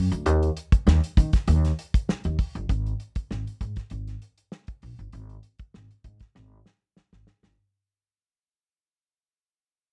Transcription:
0.12 upright bass D2, closed hi-hat
0.26 upright bass D#2, closed hi-hat
0.43 closed hi-hat
0.57 closed hi-hat
0.72 muted upright bass stroke, kick, closed hi-hat
0.87 upright bass D#2, snare
1.04 closed hi-hat
1.17 upright bass D#3, kick, closed hi-hat
1.33 kick, snare, closed hi-hat
1.48 upright bass D#2, closed hi-hat
1.65 snare, closed hi-hat
1.79 closed hi-hat
1.94 kick, closed hi-hat
2.09 muted upright bass stroke, snare
2.24 upright bass D#2, closed hi-hat
2.39 kick, open hi-hat
2.55 upright bass G1, closed hi-hat
2.69 upright bass G#1, kick, closed hi-hat
2.86 closed hi-hat
3.00 closed hi-hat
3.15 muted upright bass stroke, kick, closed hi-hat
3.31 upright bass G#1, snare
3.47 closed hi-hat
3.61 upright bass G#2, kick, closed hi-hat
3.76 kick, snare, closed hi-hat
3.90 upright bass G#1, closed hi-hat
4.07 snare, closed hi-hat
4.22 closed hi-hat
4.38 closed hi-hat
4.52 snare
4.67 kick, closed hi-hat
4.82 upright bass A#1, open hi-hat
4.99 upright bass G1, closed hi-hat
5.13 upright bass G#1, closed hi-hat
5.29 closed hi-hat
5.43 closed hi-hat
5.59 muted upright bass stroke, kick, closed hi-hat
5.74 upright bass G#1, snare
5.91 closed hi-hat
6.04 upright bass G#2, kick, closed hi-hat
6.20 kick, snare, closed hi-hat
6.35 upright bass G#1, snare
6.66 snare
6.96 muted upright bass stroke, snare
7.13 upright bass G#1, snare
7.27 snare
7.43 upright bass G1, snare

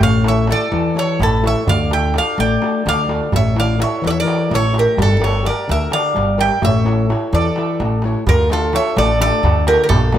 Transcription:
0.00 upright bass A1, steel-string acoustic guitar A3, mandolin C#5, bouzouki F5, darbuka dum
0.24 steel-string acoustic guitar E4 A4 C#5, mandolin C#5, darbuka tek
0.28 bouzouki E5
0.47 steel-string acoustic guitar E4 A4 E5, mandolin A4, darbuka tek
0.52 bouzouki D5
0.60 darbuka tek
0.72 upright bass E2, steel-string acoustic guitar E3, darbuka tek
0.84 darbuka tek
0.95 steel-string acoustic guitar E4 A4 C#5, mandolin A4, darbuka tek
0.99 bouzouki C#5
1.19 upright bass A1, steel-string acoustic guitar A3, mandolin E4, darbuka tek, darbuka dum
1.23 bouzouki A4
1.33 darbuka tek
1.43 steel-string acoustic guitar E4 A4 C#5, mandolin C#5, darbuka tek
1.47 bouzouki E5
1.56 darbuka tek
1.67 upright bass D2, steel-string acoustic guitar D3, mandolin D5, bouzouki F5, darbuka dum
1.90 steel-string acoustic guitar D4 F4 A4, bouzouki G5, darbuka tek
1.95 mandolin E5
2.14 steel-string acoustic guitar D4 F4 A4, mandolin D5, darbuka tek
2.18 bouzouki F5
2.38 upright bass A1, steel-string acoustic guitar A3, mandolin D5, bouzouki G5, darbuka tek
2.62 steel-string acoustic guitar D4 F4 A4, darbuka tek
2.86 upright bass D2, steel-string acoustic guitar D3, mandolin D5, bouzouki F5, darbuka tek
2.99 darbuka tek
3.08 steel-string acoustic guitar D4 F4 A4, darbuka tek
3.32 upright bass A1, steel-string acoustic guitar A3, mandolin C#5, bouzouki E5, darbuka dum
3.56 steel-string acoustic guitar E4 A4 C#5, bouzouki F5, darbuka tek
3.60 mandolin D5
3.79 steel-string acoustic guitar E4 A4 C#5, bouzouki E5, darbuka tek
3.84 mandolin C#5
4.02 upright bass E2, steel-string acoustic guitar E3, darbuka tek
4.07 mandolin A4, bouzouki D5 E5
4.13 mandolin C#5
4.20 mandolin A#4, bouzouki D5
4.25 steel-string acoustic guitar E4 A4 C#5, darbuka tek
4.50 upright bass A1, steel-string acoustic guitar A3, darbuka tek
4.54 mandolin A4, bouzouki C#5
4.63 darbuka tek
4.73 steel-string acoustic guitar E4 A4 C#5, darbuka tek
4.78 mandolin G4, bouzouki A#4
4.97 upright bass G1, steel-string acoustic guitar G3, darbuka dum
5.02 mandolin D4, bouzouki A4
5.20 steel-string acoustic guitar G4 A#4 D5, darbuka tek
5.24 mandolin A4, bouzouki C#5
5.43 steel-string acoustic guitar G4 A#4 D5, bouzouki D5, darbuka tek
5.49 mandolin A#4
5.68 upright bass D2, steel-string acoustic guitar D3, bouzouki E5, darbuka tek
5.73 mandolin A#4
5.91 steel-string acoustic guitar G4 A#4 D5, bouzouki F5, darbuka tek
5.95 mandolin D5
6.14 upright bass G1, steel-string acoustic guitar G3, darbuka tek
6.28 darbuka tek
6.38 steel-string acoustic guitar G4 A#4 D5, bouzouki G5, darbuka tek
6.42 mandolin E5
6.62 upright bass A1, steel-string acoustic guitar A3, bouzouki E5, darbuka dum
6.66 mandolin C#5
6.85 steel-string acoustic guitar E4 A4 C#5, darbuka tek
6.98 darbuka tek
7.09 steel-string acoustic guitar E4 A4 C#5, darbuka tek
7.21 darbuka tek
7.33 upright bass E2, steel-string acoustic guitar E3, mandolin A4, bouzouki D5, darbuka tek
7.56 steel-string acoustic guitar E4 A4 E5, darbuka tek
7.68 darbuka tek
7.80 upright bass A1, steel-string acoustic guitar A3, darbuka tek
7.91 darbuka tek
8.02 steel-string acoustic guitar E4 A4 C#5, darbuka tek
8.15 darbuka tek
8.27 upright bass D2, steel-string acoustic guitar D3, mandolin F4, bouzouki A#4, darbuka dum
8.50 steel-string acoustic guitar D4 F4 A4, mandolin F4, bouzouki A4, darbuka tek
8.62 darbuka tek
8.73 steel-string acoustic guitar D4 F4 A4, mandolin C#5, bouzouki E5, darbuka tek
8.96 upright bass A1, steel-string acoustic guitar A3, mandolin A4, bouzouki D5, darbuka tek
9.20 steel-string acoustic guitar D4 F4 A4, mandolin A4, bouzouki D5, darbuka tek
9.43 upright bass D2, steel-string acoustic guitar D3, darbuka tek, darbuka dum
9.67 steel-string acoustic guitar D4 F4 A4, mandolin G4, bouzouki A#4, darbuka tek
9.84 mandolin G4, bouzouki A#4
9.89 upright bass A#1, steel-string acoustic guitar A#3, mandolin F4, bouzouki A4, darbuka dum
10.12 steel-string acoustic guitar A#3 F4 D5, darbuka tek

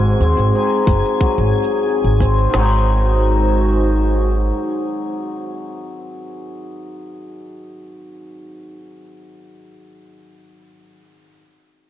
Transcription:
Already playing: upright bass G#1, hammered dulcimer G#2 F#3 C4 D#4 G#4, ambient pad G#3 C4 G#4, synth texture G#5 G#6
0.20 upright bass D#2, hammered dulcimer C4, shaker
0.37 upright bass G#1, shaker
0.54 hammered dulcimer C4 D#4 G#4, shaker
0.87 upright bass F#1, kick, shaker
1.05 shaker
1.21 hammered dulcimer F#3, kick, shaker
1.38 upright bass G#1
1.63 shaker
1.87 hammered dulcimer G#4, shaker
2.04 upright bass G#1
2.20 hammered dulcimer C4, kick, shaker
2.38 shaker
2.50 hammered dulcimer G#2 D#3, snare, crash
2.54 upright bass G#1, hammered dulcimer F#3 C4, ambient pad G#3 D#4 F#4 C5
2.60 hammered dulcimer D#4 G#4

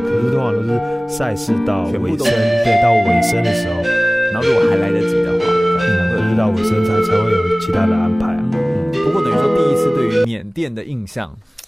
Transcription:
Already playing: nylon-string guitar G3 A#3 D4, pan flute A#4
0.68 nylon-string guitar D3
1.48 nylon-string guitar G3 A#3 D4
2.25 nylon-string guitar A#2, pan flute D5
2.65 pan flute F5
3.05 nylon-string guitar F3 A#3 D4
3.44 pan flute D5
3.83 pan flute C5
4.41 pan flute A#4
4.62 nylon-string guitar F3 A#3 D4
5.00 pan flute A#4
5.39 nylon-string guitar F2, pan flute A4
5.78 pan flute C5
6.18 nylon-string guitar F3 A3 C4
6.57 pan flute A4
7.73 nylon-string guitar F3 A3 C4
8.52 nylon-string guitar E2
8.94 pan flute G4
9.06 pan flute G#4
9.31 nylon-string guitar E3 G#3 B3
10.10 pan flute B4

